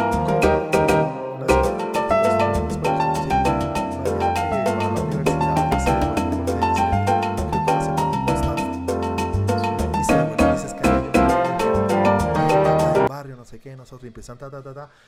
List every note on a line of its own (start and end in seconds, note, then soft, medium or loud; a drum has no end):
0.00 0.11 E3 loud
0.00 0.23 A#3 medium
0.00 0.23 A#4 medium
0.00 0.23 A#5 medium
0.12 0.41 D#2 medium
0.12 0.44 F3 medium
0.12 cowbell medium
0.12 high conga medium
0.12 maracas medium
0.28 0.41 A#3 medium
0.28 0.41 A#4 medium
0.28 0.41 A#5 medium
0.28 cowbell medium
0.28 high conga loud
0.28 maracas soft
0.42 0.55 D#2 loud
0.42 0.74 D#3 loud
0.42 0.53 D#4 loud
0.42 0.53 G4 loud
0.42 0.53 A#4 medium
0.42 cowbell loud
0.42 high conga loud
0.42 high timbale loud
0.42 claves loud
0.42 maracas loud
0.73 0.85 D#2 medium
0.73 1.04 C#3 medium
0.73 0.83 D#4 medium
0.73 0.83 G4 medium
0.73 0.83 A#4 medium
0.73 cowbell loud
0.73 high conga loud
0.73 high timbale loud
0.73 claves loud
0.73 maracas loud
0.88 1.00 D#2 loud
0.88 0.98 D#4 loud
0.88 0.98 G4 medium
0.88 0.98 A#4 loud
0.88 cowbell loud
0.88 high conga medium
0.88 high timbale loud
0.88 claves loud
0.88 maracas loud
1.05 1.35 C3 medium
1.36 1.63 C3 medium
1.48 1.61 C2 loud
1.48 1.59 G4 loud
1.48 1.59 A#4 loud
1.48 1.59 C5 loud
1.48 cowbell loud
1.48 high conga loud
1.48 high timbale loud
1.48 claves loud
1.48 maracas loud
1.63 2.22 G3 medium
1.63 2.22 A3 medium
1.63 2.23 F4 medium
1.63 cowbell loud
1.63 high conga soft
1.63 maracas medium
1.79 high conga soft
1.79 low agogo medium
1.79 maracas soft
1.94 2.10 D5 medium
1.94 cowbell medium
1.94 high conga loud
1.94 low agogo loud
1.94 claves medium
1.94 maracas medium
2.09 2.52 G2 medium
2.09 2.38 E5 loud
2.09 high conga soft
2.09 maracas soft
2.23 2.68 A3 medium
2.23 2.69 A#3 medium
2.23 2.69 F4 medium
2.23 cowbell loud
2.23 high conga soft
2.23 low agogo medium
2.23 maracas medium
2.39 2.55 D5 medium
2.39 high conga soft
2.39 low agogo loud
2.39 claves medium
2.39 maracas soft
2.54 3.25 D#2 loud
2.54 cowbell medium
2.54 high conga medium
2.54 maracas medium
2.70 cowbell medium
2.70 high conga loud
2.70 maracas soft
2.84 3.43 G3 medium
2.84 3.43 C#4 medium
2.84 3.43 F4 medium
2.84 3.01 G5 medium
2.84 cowbell loud
2.84 high conga soft
2.84 low agogo loud
2.84 claves medium
2.84 maracas medium
3.00 3.28 A5 loud
3.00 high conga soft
3.00 maracas soft
3.15 cowbell medium
3.15 high conga medium
3.15 low agogo medium
3.15 maracas medium
3.30 3.59 C2 medium
3.30 3.40 G5 loud
3.30 cowbell medium
3.30 low agogo medium
3.30 maracas soft
3.45 4.03 A#3 medium
3.45 4.03 D4 medium
3.45 4.03 E4 medium
3.45 cowbell loud
3.45 high conga soft
3.45 low conga medium
3.45 low agogo loud
3.45 claves medium
3.45 maracas medium
3.60 3.75 E2 medium
3.60 high conga soft
3.60 low conga medium
3.60 low agogo medium
3.60 maracas soft
3.75 4.46 F2 loud
3.75 cowbell medium
3.75 high conga medium
3.75 low timbale medium
3.75 low agogo loud
3.75 claves medium
3.75 maracas medium
3.91 high conga soft
3.91 maracas soft
4.05 4.26 G3 medium
4.05 4.26 A3 medium
4.05 4.26 F4 medium
4.05 cowbell loud
4.05 high conga soft
4.05 maracas medium
4.20 4.36 G5 medium
4.20 high conga soft
4.20 low agogo medium
4.20 maracas soft
4.36 4.51 F5 medium
4.36 cowbell medium
4.36 high conga loud
4.36 low agogo loud
4.36 claves medium
4.36 maracas medium
4.51 4.93 G2 medium
4.51 4.66 E5 medium
4.51 high conga soft
4.51 maracas soft
4.66 5.09 A3 medium
4.66 5.10 A#3 medium
4.66 5.10 F4 medium
4.66 4.81 F5 medium
4.66 cowbell loud
4.66 high conga soft
4.66 low agogo medium
4.66 maracas medium
4.80 high conga soft
4.80 low agogo loud
4.80 claves medium
4.80 maracas soft
4.96 5.66 D#2 loud
4.96 cowbell medium
4.96 high conga medium
4.96 low timbale medium
4.96 maracas medium
5.12 cowbell medium
5.12 high conga loud
5.12 maracas soft
5.26 5.84 G3 medium
5.26 5.84 C#4 medium
5.26 5.84 F4 medium
5.26 cowbell loud
5.26 high bongo loud
5.26 high conga soft
5.26 low agogo loud
5.26 claves medium
5.26 maracas medium
5.41 5.56 A5 loud
5.41 high conga soft
5.41 maracas soft
5.56 5.71 G5 medium
5.56 cowbell medium
5.56 low bongo loud
5.56 high conga medium
5.56 low agogo medium
5.56 maracas medium
5.71 6.00 C2 medium
5.71 5.86 F5 medium
5.71 cowbell medium
5.71 high bongo loud
5.71 low agogo medium
5.71 maracas soft
5.86 6.44 A#3 medium
5.86 6.45 D4 medium
5.86 6.45 E4 medium
5.86 6.02 G5 medium
5.86 cowbell loud
5.86 low bongo medium
5.86 high conga soft
5.86 low conga medium
5.86 low agogo loud
5.86 claves medium
5.86 maracas medium
6.02 6.16 E2 medium
6.02 low bongo medium
6.02 high conga soft
6.02 low conga medium
6.02 low agogo medium
6.02 maracas soft
6.16 6.87 F2 medium
6.16 cowbell medium
6.16 low bongo medium
6.16 high conga medium
6.16 low agogo medium
6.16 claves medium
6.16 maracas medium
6.32 low bongo medium
6.32 high conga soft
6.32 maracas soft
6.47 6.90 G3 medium
6.47 6.91 A3 soft
6.47 6.91 F4 medium
6.47 cowbell loud
6.47 high conga soft
6.47 maracas medium
6.62 6.77 A5 loud
6.62 high conga soft
6.62 low agogo medium
6.62 maracas soft
6.76 6.92 G5 medium
6.76 cowbell medium
6.76 high conga loud
6.76 low agogo loud
6.76 claves medium
6.76 maracas medium
6.92 7.34 G2 loud
6.92 7.07 F5 medium
6.92 high conga soft
6.92 maracas soft
7.07 7.50 A3 medium
7.07 7.51 A#3 medium
7.07 7.51 F4 medium
7.07 7.17 G5 medium
7.07 cowbell loud
7.07 high conga soft
7.07 low agogo medium
7.07 maracas medium
7.22 high conga soft
7.22 low agogo loud
7.22 claves medium
7.22 maracas soft
7.37 8.08 D#2 loud
7.37 cowbell medium
7.37 high conga medium
7.37 low timbale medium
7.37 maracas medium
7.53 7.67 A5 medium
7.53 cowbell medium
7.53 high conga loud
7.53 maracas soft
7.67 8.10 G3 medium
7.67 8.11 C#4 soft
7.67 8.11 F4 medium
7.67 7.96 G5 medium
7.67 cowbell loud
7.67 high conga soft
7.67 low agogo loud
7.67 claves medium
7.67 maracas medium
7.82 high conga soft
7.82 maracas soft
7.97 8.40 A#5 medium
7.97 cowbell medium
7.97 high conga loud
7.97 low agogo medium
7.97 maracas medium
8.12 8.41 C2 medium
8.12 cowbell medium
8.12 low agogo medium
8.12 maracas soft
8.27 8.71 A#3 medium
8.27 8.71 D4 medium
8.27 8.71 E4 medium
8.27 cowbell loud
8.27 high conga soft
8.27 low conga medium
8.27 low agogo loud
8.27 claves medium
8.27 maracas medium
8.42 8.57 E2 medium
8.42 high conga soft
8.42 low conga medium
8.42 low agogo medium
8.42 maracas soft
8.57 9.28 F2 medium
8.57 cowbell medium
8.57 high conga medium
8.57 low agogo medium
8.57 claves medium
8.57 maracas medium
8.73 high conga soft
8.73 maracas soft
8.88 9.45 G3 medium
8.88 9.46 A3 medium
8.88 9.46 F4 medium
8.88 cowbell loud
8.88 high conga soft
8.88 maracas medium
9.03 high conga soft
9.03 low agogo medium
9.03 maracas soft
9.18 cowbell medium
9.18 high conga loud
9.18 low agogo loud
9.18 claves medium
9.18 maracas medium
9.33 9.76 G2 medium
9.33 maracas soft
9.48 9.91 A3 medium
9.48 9.91 A#3 medium
9.48 9.92 F4 medium
9.48 cowbell loud
9.48 high conga soft
9.48 low agogo medium
9.48 maracas medium
9.64 high conga soft
9.64 low agogo loud
9.64 claves medium
9.64 maracas soft
9.79 10.07 D#2 loud
9.79 cowbell medium
9.79 high conga medium
9.79 low timbale medium
9.79 maracas medium
9.94 10.09 A5 medium
9.94 cowbell medium
9.94 high conga loud
9.94 maracas soft
10.08 10.20 D#2 loud
10.08 10.19 A#3 loud
10.08 10.19 C#4 medium
10.08 10.19 D#4 medium
10.08 cowbell loud
10.08 high conga loud
10.08 high timbale loud
10.08 claves loud
10.08 maracas medium
10.38 10.51 D#2 loud
10.38 10.49 A#3 loud
10.38 10.49 C#4 loud
10.38 10.49 D#4 loud
10.38 cowbell loud
10.38 high conga loud
10.38 high timbale loud
10.38 claves loud
10.38 maracas loud
10.84 10.96 C2 loud
10.84 10.94 A#3 loud
10.84 10.94 C4 loud
10.84 10.94 E4 medium
10.84 cowbell loud
10.84 high conga loud
10.84 high timbale loud
10.84 claves loud
10.84 maracas loud
11.14 11.26 C2 loud
11.14 11.72 A2 medium
11.14 11.60 C3 medium
11.14 11.57 F3 loud
11.14 11.24 A#3 loud
11.14 11.24 C4 loud
11.14 11.24 E4 loud
11.14 cowbell loud
11.14 high conga loud
11.14 high timbale loud
11.14 claves loud
11.14 maracas loud
11.29 11.54 F3 medium
11.29 11.54 F4 medium
11.29 11.54 F5 medium
11.29 cowbell loud
11.29 high conga soft
11.29 maracas medium
11.45 high conga soft
11.45 low agogo medium
11.45 maracas soft
11.59 11.88 C3 medium
11.59 11.90 G3 loud
11.59 11.84 A3 medium
11.59 11.84 A4 medium
11.59 11.84 C5 medium
11.59 cowbell medium
11.59 high conga loud
11.59 low agogo loud
11.59 claves medium
11.59 maracas medium
11.74 12.16 G2 loud
11.74 high conga soft
11.74 maracas soft
11.89 12.47 A#2 medium
11.89 12.20 D3 medium
11.89 12.02 F3 medium
11.89 12.18 G3 loud
11.89 12.02 F4 medium
11.89 12.02 F5 medium
11.89 cowbell loud
11.89 low agogo medium
11.89 maracas medium
12.05 12.29 A#3 medium
12.05 12.29 A#4 medium
12.05 12.30 D5 medium
12.05 high conga soft
12.05 low agogo loud
12.05 claves medium
12.05 maracas soft
12.19 12.89 D#2 loud
12.19 12.49 D3 medium
12.19 12.49 F3 medium
12.19 12.48 A#3 loud
12.19 cowbell medium
12.19 high conga medium
12.19 maracas medium
12.34 12.60 D#3 medium
12.34 12.60 D#4 medium
12.34 12.60 D#5 loud
12.34 cowbell medium
12.34 high conga loud
12.34 maracas soft
12.49 12.94 A#2 medium
12.49 13.06 C#3 medium
12.49 12.78 G3 loud
12.49 cowbell loud
12.49 high conga soft
12.49 low agogo loud
12.49 claves medium
12.49 maracas medium
12.64 12.90 D#3 medium
12.64 12.90 D#4 loud
12.64 12.90 D#5 medium
12.64 high conga soft
12.64 maracas soft
12.79 12.95 F3 loud
12.79 cowbell medium
12.79 high conga loud
12.79 low agogo medium
12.79 maracas medium
12.94 13.07 C2 loud
12.94 13.07 G2 medium
12.94 13.07 A#2 medium
12.94 13.07 E3 loud
12.94 13.07 G3 medium
12.94 13.07 G4 medium
12.94 13.07 A#4 medium
12.94 cowbell medium
12.94 low agogo medium
12.94 maracas soft